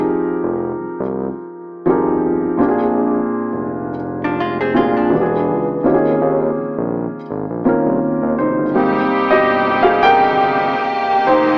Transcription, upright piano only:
Already playing: F3 C4 D#4 G4 G#4 A#4
1.86 F3 C4 D#4 G4 G#4
1.90 A#4
2.57 A#2 A#3 C4 D4
2.62 G4
2.69 G#4
4.74 A#2 A#3 C4 D4
4.79 G#4
5.10 E3 B3 D4 F#4
5.15 G4
5.21 G#4
5.83 D#3 A#3 C4 C#4 F4
5.88 G4
5.94 G#4
7.64 D#3 A#3 C4 C#4 F4
7.69 A#4
8.38 D#4 C5
8.74 G3 A#3 C4
9.31 G4 D#5
9.83 G#4 F5
10.03 A#4 G5
11.27 D#4 C5

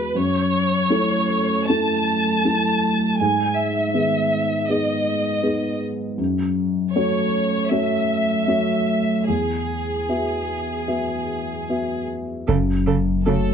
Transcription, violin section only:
Already playing: B4
0.17 C#5
1.68 A5
3.18 G#5
3.55 E5
4.68 D#5
6.93 C#5
7.70 E5
9.28 G#4
13.25 A4

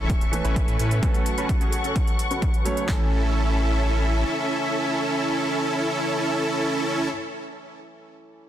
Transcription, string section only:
Already playing: A4 E5 C#6
1.03 F#5 C#6
2.89 C#4 A4 E5

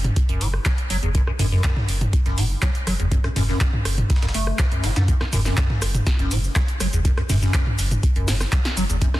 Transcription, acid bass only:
0.29 F#2
0.41 A2
0.66 F#3
0.90 F#3
1.03 E2
1.15 F#2
1.27 F#2
1.39 F#2
1.52 F#2
2.26 F#2
2.38 A2
2.62 F#3
2.87 F#3
3.00 E2
3.12 F#2
3.24 F#2
3.36 F#2
3.49 F#2
4.23 F#2
4.35 A3
4.59 F#2
4.72 F#2
4.84 A2
4.96 G#2
5.08 F#2
5.21 F#2
5.33 F#2
5.45 F#2
5.57 F#2
6.19 F#2
6.31 A2
6.56 F#3
6.80 F#3
6.93 E2
7.05 F#2
7.18 F#2
7.30 F#2
7.42 F#2
8.16 F#2
8.28 A2
8.53 F#3
8.77 F#3
8.90 E2
9.02 F#2
9.14 F#2

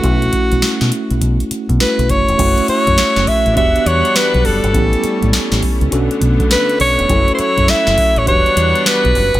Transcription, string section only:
2.39 A3 E4 F#4
3.56 E3 G3 B3 D4 F#5
4.74 A3 C#4
5.92 D3 B3
7.09 F#3 E4
8.27 E3 G3 B3 D4 F#5

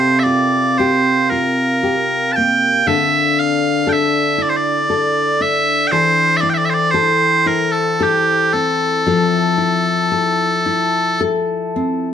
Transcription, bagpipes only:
Already playing: C5
0.19 E5
0.23 D5
0.78 C5
1.30 A#4
2.32 G5 A5
2.87 E5
3.39 F5
3.89 E5 G5
4.42 D5
4.49 C5
4.56 D5
5.42 E5
5.87 G5
5.92 C5
6.37 D5 E5
6.50 G5
6.54 D5 E5
6.65 E5
6.70 C5
6.74 D5
6.91 C5
7.47 A#4
7.72 A4
8.03 G4
8.53 A4

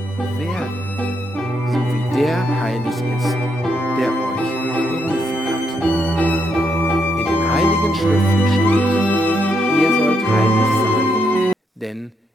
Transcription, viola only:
0.18 B3
0.59 B3
0.98 B3
1.35 D4
1.72 D4
2.10 D4
2.47 D4
2.84 D4
3.24 D4
3.64 E4
4.01 E4
4.37 E4
4.74 E4
5.09 E4
5.45 E4
5.81 E4
6.17 E4
6.52 E4
6.89 E4
7.26 E4
7.61 E4
7.97 E3
8.17 G3
8.37 B3
8.58 E4
8.76 B3
8.96 G3
9.13 E3
9.33 G3
9.52 B3
9.69 E4
9.89 B3
10.07 G3
10.25 F#3
10.44 A3
10.60 C4
10.79 F#4
10.97 C4
11.15 A3
11.33 F#3

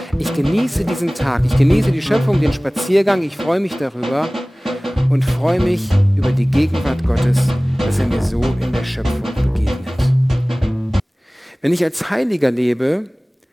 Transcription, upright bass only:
0.12 E3
0.44 D3
0.75 E3
1.20 A#2
1.38 B2
1.52 C3
1.70 D3
1.84 C#3
1.95 D#3
2.05 C#3
2.16 C3
2.33 C#3
2.47 D3
4.96 C3
5.27 B2
5.59 A2
5.90 G2
6.22 C2
6.53 F2
6.85 E2
7.16 C2
7.48 F1
7.79 G1
8.11 A1
8.21 F1
8.32 E1
8.42 B1
8.73 A#1
9.05 D2
9.24 muted upright bass stroke
9.36 C2
9.46 A#1
9.57 G#1
9.67 F2
9.98 C3
10.30 B2
10.61 A2
10.94 G2

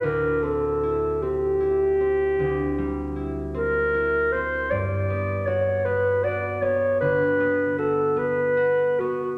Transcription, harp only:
Already playing: E4
0.03 D2
0.43 C4
0.83 E4
1.22 C4
1.60 E4
2.00 C4
2.39 D2
2.78 G3
3.16 E4
3.54 C4
3.94 E4
4.34 C4
4.71 G2
5.10 B3
5.47 F#4
5.86 B3
6.24 F#4
6.62 B3
7.01 D3
7.40 B3
7.78 F#4
8.16 B3
8.57 F#4
9.00 B3

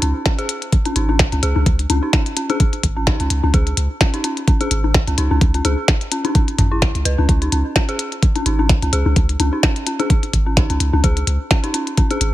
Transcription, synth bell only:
0.02 C#4
0.25 C#4
0.38 G#4
0.85 C#4
0.96 D#4
1.09 C#4
1.32 C#4
1.43 G#4
1.90 C#4
2.03 D#4
2.13 C#4
2.37 C#4
2.50 G#4
2.96 C#4
3.07 D#4
3.20 C#4
3.44 C#4
3.54 G#4
4.01 C#4
4.14 D#4
4.24 C#4
4.48 C#4
4.61 G#4
5.08 C#4
5.18 D#4
5.31 C#4
5.54 C#4
5.65 G#4
6.12 C#4
6.25 D#4
6.35 C#4
6.58 C#4
6.71 E4
7.05 B4
7.18 C#4
7.29 C#4
7.42 D#4
7.52 C#4
7.76 C#4
7.89 G#4
8.36 C#4
8.46 D#4
8.59 C#4
8.82 C#4
8.93 G#4
9.40 C#4
9.53 D#4
9.63 C#4
9.87 C#4
9.99 G#4
10.46 C#4
10.57 D#4
10.70 C#4
10.93 C#4
11.04 G#4
11.51 C#4
11.64 D#4
11.74 C#4
11.98 C#4
12.11 G#4

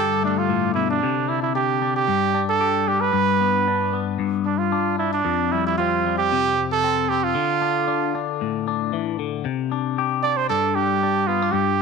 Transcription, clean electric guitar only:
Already playing: G2 D3 G4
0.23 A3
0.49 A2
0.75 B2
1.03 C3
1.28 D4
1.55 D4
1.82 D4
2.08 G2
2.34 D4
2.61 G4
2.88 D4
3.13 G2
3.40 B3
3.68 D4
3.93 B3
4.19 G2
4.72 D4
4.99 D4
5.25 F2
5.52 G3
5.80 C4
6.06 G3
6.32 C3
6.58 muted clean electric guitar stroke
6.84 C4
7.11 C4
7.35 D3
7.62 D4
7.88 D4
8.15 D4
8.41 A2
8.68 D4
8.93 E3
9.19 D3
9.45 C3
9.72 D4
9.98 G4
10.24 D4
10.50 G2
10.76 D4
11.03 D4
11.28 B3
11.42 D4
11.53 G2

